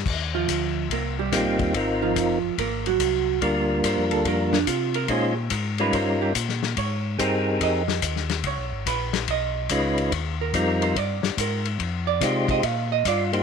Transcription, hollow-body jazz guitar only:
X:1
M:4/4
L:1/8
Q:"Swing" 1/4=143
K:Eb
V:1 name="Hollow-body jazz guitar"
z [F,F]3 [B,B] [G,G]3 | z [F,F]3 [B,B] [_G,_G]3 | z2 c =A B D F B | A G B _c =c G z2 |
_d2 c2 e3 z | _d2 _c2 e3 z | z B2 c d c B z | z d2 e f e d z |]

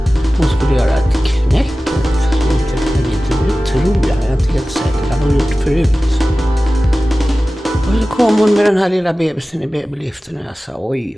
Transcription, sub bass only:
X:1
M:4/4
L:1/8
Q:1/4=166
K:Aphr
V:1 name="Sub bass" clef=bass
A,,,2 z A,,,4- A,,,- | A,,, z2 A,,,3 E,,,2 | G,,,2 z G,,,4- G,,,- | G,,, z2 G,,,4 F,,, |
A,,,2 z A,,,4- A,,,- | A,,, z2 A,,, z4 |]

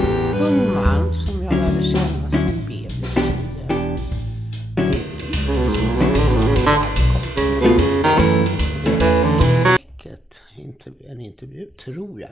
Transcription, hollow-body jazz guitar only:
X:1
M:4/4
L:1/8
Q:"Swing" 1/4=147
K:D
V:1 name="Hollow-body jazz guitar"
z6 z [D,F,CE]- | [D,F,CE]2 z [D,F,CE] z3 [E,B,DG] | z2 [E,B,DG] z4 [D,F,CE] | z4 z [D,F,CE] z2 |
z4 z [A,B,^E] z2 | [E,A,C] z2 [E,A,C]3 z2 |]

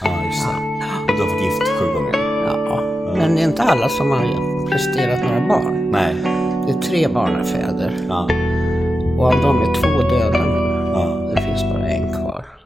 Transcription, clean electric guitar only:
X:1
M:4/4
L:1/16
Q:1/4=58
K:D
V:1 name="Clean electric guitar"
A4 B2 c2 d6 B2- | B2 G F6 z6 z | A4 B2 c2 d4 e4 |]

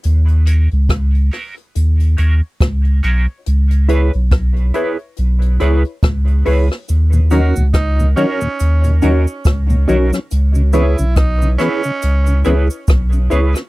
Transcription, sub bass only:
X:1
M:4/4
L:1/16
Q:"Swing 16ths" 1/4=70
K:Ebphr
V:1 name="Sub bass" clef=bass
E,,3 D,, D,,2 z2 E,,2 E,, z D,,2 C,, z | D,,3 C,,3 z2 C,,2 D,, z D,,2 D,, z | E,,3 D,, D,,2 z2 E,,2 E,, z D,,2 C,, z | D,,3 C,, C,,2 z2 D,,2 D,, z C,,2 D,, z |]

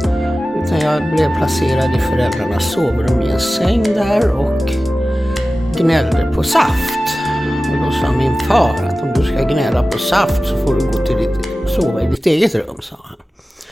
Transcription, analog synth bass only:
X:1
M:4/4
L:1/16
Q:1/4=79
K:F
V:1 name="Analog synth bass" clef=bass
D,,2 z F,, z E,, E,,6 E,, E,, z _D,, | C,,2 z D,, z C,, C,,6 =B,,, ^A,,, z ^D,, | D,,2 z F,, z D,, D,,6 D,,2 _G,, z | F,,,2 z A,,, z G,,, G,,,6 G,,, G,,, z _E,, |]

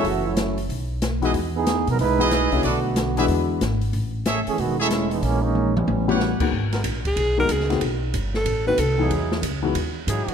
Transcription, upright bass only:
X:1
M:4/4
L:1/8
Q:"Swing" 1/4=186
K:Elyd
V:1 name="Upright bass" clef=bass
F,,,4 B,,,4 | E,,3 B,, B,,,3 ^B,,, | B,,,4 E,,2 G,,,2 | =A,,,3 z E,,,4 |
A,,,4 =A,,,3 z | G,,,2 A,,,2 B,,,2 C,,2 | B,,,2 =G,,,2 =A,,,2 =C,,2 | E,,2 C,,2 D,,2 G,, z |]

